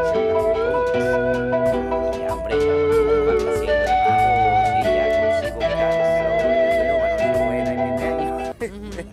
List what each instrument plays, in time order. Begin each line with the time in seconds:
Already playing: nylon-string guitar E3, charango E4 G4 E5 G5 B5, pan flute B4
0.13 nylon-string guitar B3 E4 G4, charango E4 E5 G5 B5, pan flute A4
0.35 charango E4 G4 E5 G5 B5
0.54 charango E4 E5 G5 B5, pan flute B4
0.74 charango E4 E5 B5
0.94 nylon-string guitar B2, charango E4 G4 E5 G5 B5
1.13 charango E4 E5 B5
1.33 charango E4 E5 G5 B5
1.52 charango E4 G4 E5 G5 B5
1.72 nylon-string guitar B3 E4 G4, charango E4 E5 G5 B5
1.91 charango E4 G4 E5 G5 B5
2.12 charango E4 E5 G5 B5
2.31 charango E4 E5 B5
2.50 nylon-string guitar D3, charango A4 D5 F#5, pan flute A4
2.69 charango D5 F#5
2.89 charango A4 D5 F#5
3.07 charango A4 D5 F#5
3.26 nylon-string guitar A3 D4 F#4, charango A4 D5 F#5
3.47 charango A4 D5 F#5
3.66 charango A4 D5 F#5, pan flute D5
3.86 charango D5 F#5, pan flute F#5
4.05 nylon-string guitar A2, charango A4 D5 F#5
4.24 charango D5 F#5
4.44 charango A4 D5 F#5
4.64 charango A4 D5 F#5
4.84 nylon-string guitar A3 D4 F#4, charango A4 D5 F#5, pan flute E5
5.03 charango A4 D5 F#5
5.21 charango A4 D5 F#5
5.41 pan flute D5, charango D5 F#5
5.60 charango E4 G4 B4 E5 G5, pan flute E5
5.65 nylon-string guitar E3
5.69 pan flute D5
5.76 pan flute E5
5.80 charango E4 B4 G5
5.98 charango E4 B4 E5 G5
6.20 charango E4 G4 B4 E5 G5
6.39 charango E4 B4 E5 G5
6.43 nylon-string guitar B3 E4 G4
6.58 charango E4 G4 B4 E5 G5
6.78 charango E4 B4 E5 G5
6.99 charango E4 B4 G5
7.20 nylon-string guitar B2, charango E4 G4 B4 E5 G5
7.39 charango E4 B4 G5
7.59 charango E4 B4 E5 G5
7.77 charango E4 G4 B4 E5 G5
7.99 nylon-string guitar B3 E4 G4, charango E4 B4 E5 G5
8.18 charango E4 G4 B4 E5 G5
8.38 charango E4 B4 E5 G5